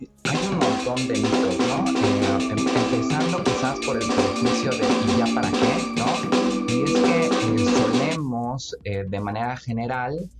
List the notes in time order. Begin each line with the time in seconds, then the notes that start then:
0.25 C4 E4 G4 A4 E5 D6, kick, closed hi-hat
0.34 snare
0.42 closed hi-hat
0.52 kick
0.61 snare, closed hi-hat
0.70 snare
0.79 C4 E4 G4 A4 E5, closed hi-hat
0.97 closed hi-hat
1.15 closed hi-hat
1.23 snare
1.33 snare, closed hi-hat
1.51 closed hi-hat
1.59 snare
1.68 C4 E4 G4 A4 E5, closed hi-hat
1.77 kick
1.86 closed hi-hat
1.95 snare
2.03 snare, closed hi-hat
2.22 snare, closed hi-hat
2.40 closed hi-hat
2.57 C4 E4 G4 A4 E5, kick, closed hi-hat
2.66 snare
2.75 snare, open hi-hat
2.85 snare
2.93 closed hi-hat
3.10 A#3 D4 F4 G4 D5, kick, closed hi-hat
3.19 snare
3.29 closed hi-hat
3.38 kick
3.46 snare, closed hi-hat
3.56 snare
3.65 A#3 D4 F4 G4 D5, closed hi-hat
3.82 closed hi-hat
4.01 closed hi-hat
4.09 snare
4.18 snare, closed hi-hat
4.36 closed hi-hat
4.45 snare
4.54 A#3 D4 F4 G4 D5, closed hi-hat
4.63 kick
4.71 closed hi-hat
4.82 snare
4.90 snare, closed hi-hat
5.07 snare, closed hi-hat
5.26 closed hi-hat
5.43 kick, closed hi-hat
5.53 snare
5.61 snare, open hi-hat
5.70 snare
5.78 closed hi-hat
5.97 G3 B3 D4 E4 B4, kick, closed hi-hat
6.06 snare
6.14 closed hi-hat
6.23 kick
6.32 snare, closed hi-hat
6.41 snare
6.50 G3 B3 D4 E4 B4, closed hi-hat
6.68 closed hi-hat
6.86 closed hi-hat
6.95 snare
7.04 snare, closed hi-hat
7.22 closed hi-hat
7.31 snare
7.40 G3 B3 D4 E4 B4, closed hi-hat
7.48 kick
7.57 closed hi-hat
7.66 snare
7.75 snare, closed hi-hat
7.93 snare, closed hi-hat
8.11 closed hi-hat